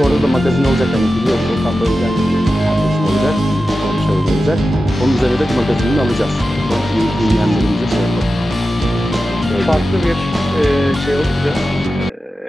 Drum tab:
CC |----------------|----------------|x---------------|----------------|
HH |o-o-o-o-o-o-o-o-|o-o-o-o-o-o-o---|--o-o-o-o-o-o-o-|o-o-o-o-o-o-o-o-|
SD |--------o-------|--------o-------|---oo-------o---|----o-------o---|
FT |----------------|---------------o|----------------|----------------|
BD |o---o-------o---|o-----------o-o-|o-o---o---o-----|o-o---o---o-----|

CC |----------------|
HH |o-o-o-o-o-o-o-o-|
SD |----o-------o---|
FT |----------------|
BD |o-o---o---o-----|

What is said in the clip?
orada da magazin olacak hani biliyoruz. Okan Bayülgen'le bir muhabbetin olacak, bir talk show'un olacak. Onun üzerine de bir magazinini alacağız. Buradan dinleyenlerimize şey yapalım. Söyleyelim. Farklı bir e, şey olunca e,